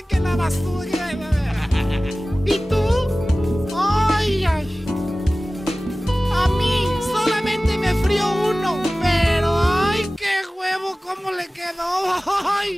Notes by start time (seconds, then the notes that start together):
0.12 F#1 F#3 C#4 E4 A4, kick, closed hi-hat, muted conga
0.34 muted conga, high conga
0.53 closed hi-hat
0.74 high conga
0.93 snare, closed hi-hat
1.13 high conga
1.32 A1, kick, closed hi-hat, low conga
1.52 snare
1.71 G#1 F#3 C#4 E4 A4, kick, closed hi-hat, muted conga, high conga
2.11 closed hi-hat
2.32 F#1
2.50 B4 E5, snare, closed hi-hat, muted conga
2.70 F#1 G#4 C#5, muted conga, high conga
2.90 F1 F#4 B4, kick, closed hi-hat, low conga
3.11 E4 A4
3.28 E1 F#3 D4 E4 G4, kick, closed hi-hat
3.38 G#4
3.51 high conga
3.69 closed hi-hat
3.89 F#1, high conga
4.09 snare, closed hi-hat
4.28 muted conga, high conga
4.48 kick, closed hi-hat, low conga
4.86 F#3 D4 E4 F#4, closed hi-hat, muted conga, high conga
5.08 muted conga
5.26 kick, closed hi-hat
5.66 snare, closed hi-hat, muted conga
5.87 muted conga, high conga
6.06 G1 B4, closed hi-hat, low conga
6.45 F#1 E3 A3 C#4 F#4, kick, closed hi-hat, muted conga
6.66 high conga
6.86 closed hi-hat
7.05 muted fingered electric bass stroke, high conga
7.24 A4, snare, closed hi-hat, muted conga
7.44 muted conga, high conga
7.63 E3 A3 C#4 F#4, muted fingered electric bass stroke, kick, closed hi-hat, low conga
7.85 G#1, snare
8.03 E3 A3 C#4 F#4, kick, closed hi-hat, high conga
8.07 F#4
8.44 closed hi-hat
8.65 snare
8.83 snare, closed hi-hat, muted conga
8.87 E4
9.03 F#1, muted conga, high conga
9.22 F1 G#4, kick, closed hi-hat, low conga
9.62 E1 E3 G#3 D4 F4, kick, closed hi-hat
9.72 F#4
9.83 muted conga, high conga
10.04 closed hi-hat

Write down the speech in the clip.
y que la basura... ¿Y tú? ¡Ay, ay! A mí solamente me frío uno, pero ay, qué huevo, cómo le quedó.